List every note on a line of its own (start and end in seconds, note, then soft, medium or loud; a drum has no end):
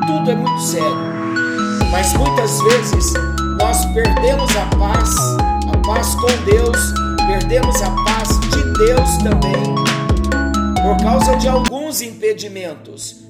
0.00 1.79 B2 medium
0.00 1.14 E3 medium
0.00 1.77 G#3 medium
0.00 1.77 E4 medium
0.00 0.44 G#5 loud
0.00 riser medium
0.24 1.36 G#3 medium
0.46 1.35 B3 medium
0.46 0.79 B5 medium
0.69 1.13 E4 loud
0.81 1.33 C#6 medium
0.91 1.81 E5 medium
1.14 1.81 E4 medium
1.36 1.81 B3 medium
1.36 1.57 F#6 medium
1.58 1.81 G#3 medium
1.58 1.79 E6 medium
1.81 2.14 C#2 loud
1.81 3.58 C#3 medium
1.81 3.58 G#3 medium
1.81 3.58 E4 medium
1.81 2.23 G#5 loud
1.81 kick loud
1.81 closed hi-hat medium
1.81 crash medium
2.03 closed hi-hat medium
2.15 2.90 C#3 loud
2.15 kick loud
2.26 2.58 B5 medium
2.26 closed hi-hat medium
2.38 cross-stick loud
2.48 closed hi-hat medium
2.60 3.12 C#6 medium
2.70 snare loud
2.70 clap medium
2.70 closed hi-hat medium
2.93 3.57 C#2 loud
2.93 kick medium
2.93 closed hi-hat medium
3.00 closed hi-hat medium
3.08 closed hi-hat medium
3.15 3.36 F#6 medium
3.15 cross-stick medium
3.15 closed hi-hat medium
3.38 3.58 E6 medium
3.38 closed hi-hat medium
3.60 4.03 B1 loud
3.60 5.37 B2 medium
3.60 5.37 A3 medium
3.60 5.37 D#4 medium
3.60 4.02 F#5 loud
3.60 closed hi-hat medium
3.83 closed hi-hat medium
4.05 4.69 A1 loud
4.05 4.37 A5 medium
4.05 kick loud
4.05 closed hi-hat medium
4.17 cross-stick loud
4.27 closed hi-hat medium
4.39 4.91 B5 medium
4.49 snare loud
4.49 clap loud
4.49 closed hi-hat medium
4.72 4.94 B1 loud
4.72 kick medium
4.72 closed hi-hat medium
4.94 5.16 B1 loud
4.94 5.15 E6 medium
4.94 kick medium
4.94 cross-stick medium
4.94 closed hi-hat soft
5.00 closed hi-hat medium
5.06 closed hi-hat medium
5.12 closed hi-hat medium
5.17 5.38 B2 loud
5.17 5.37 D#6 medium
5.17 closed hi-hat medium
5.39 5.72 C#2 loud
5.39 7.16 C#3 medium
5.39 10.72 G#3 medium
5.39 10.72 E4 medium
5.39 5.81 G#5 loud
5.39 kick loud
5.39 closed hi-hat medium
5.62 closed hi-hat medium
5.73 6.20 C#2 loud
5.73 kick loud
5.84 6.16 B5 medium
5.84 closed hi-hat medium
5.96 cross-stick loud
6.06 closed hi-hat medium
6.18 6.49 E2 loud
6.18 6.70 C#6 medium
6.29 snare loud
6.29 clap loud
6.29 closed hi-hat medium
6.51 7.16 C#2 loud
6.51 kick loud
6.51 closed hi-hat medium
6.59 closed hi-hat medium
6.66 closed hi-hat medium
6.74 6.94 F#6 medium
6.74 cross-stick medium
6.74 closed hi-hat medium
6.96 7.17 E6 medium
6.96 closed hi-hat medium
7.18 7.61 E1 loud
7.18 8.96 B2 medium
7.18 7.61 G#5 loud
7.18 closed hi-hat medium
7.41 closed hi-hat medium
7.63 8.28 E1 loud
7.63 7.95 B5 loud
7.63 kick loud
7.63 closed hi-hat medium
7.75 cross-stick loud
7.85 closed hi-hat medium
7.97 8.49 C#6 medium
8.08 snare loud
8.08 clap loud
8.08 closed hi-hat medium
8.14 closed hi-hat medium
8.20 closed hi-hat medium
8.25 closed hi-hat medium
8.30 8.52 E1 loud
8.30 kick loud
8.30 closed hi-hat medium
8.42 snare medium
8.53 8.74 E2 loud
8.53 8.73 F#6 medium
8.53 kick medium
8.53 cross-stick medium
8.53 closed hi-hat medium
8.75 8.96 D#1 loud
8.75 8.96 E6 medium
8.75 closed hi-hat medium
8.87 closed hi-hat medium
8.97 9.30 C#2 loud
8.97 10.75 C#3 medium
8.97 10.09 E3 medium
8.97 9.40 G#5 loud
8.97 kick loud
8.97 closed hi-hat medium
9.20 10.32 G#3 medium
9.20 closed hi-hat medium
9.32 10.06 C#3 loud
9.32 kick loud
9.42 10.31 C#4 medium
9.42 9.74 B5 medium
9.42 closed hi-hat medium
9.54 cross-stick loud
9.65 10.08 E4 medium
9.65 closed hi-hat medium
9.77 10.29 C#6 medium
9.87 10.77 E5 medium
9.87 snare loud
9.87 clap medium
9.87 closed hi-hat medium
10.09 10.74 C#2 loud
10.09 10.76 E4 medium
10.09 kick loud
10.09 closed hi-hat medium
10.17 closed hi-hat medium
10.24 closed hi-hat medium
10.32 10.77 C#4 medium
10.32 10.52 F#6 medium
10.32 cross-stick medium
10.32 closed hi-hat medium
10.54 10.76 G#3 medium
10.54 10.75 E6 medium
10.54 closed hi-hat medium
10.76 11.19 B1 loud
10.76 11.68 B2 medium
10.76 11.68 F#3 medium
10.76 11.68 A3 medium
10.76 11.68 D#4 medium
10.76 11.18 F#5 loud
10.76 closed hi-hat medium
10.99 11.68 A3 medium
10.99 closed hi-hat medium
11.21 11.68 A1 loud
11.21 11.68 B3 medium
11.21 11.53 A5 medium
11.21 kick loud
11.21 closed hi-hat medium
11.33 cross-stick loud
11.44 11.68 D#4 loud
11.44 closed hi-hat medium
11.55 11.68 B5 medium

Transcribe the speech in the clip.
Tudo é muito sério. Mas muitas vezes nós perdemos a paz, a paz com Deus, perdemos a paz de Deus também por causa de alguns impedimentos.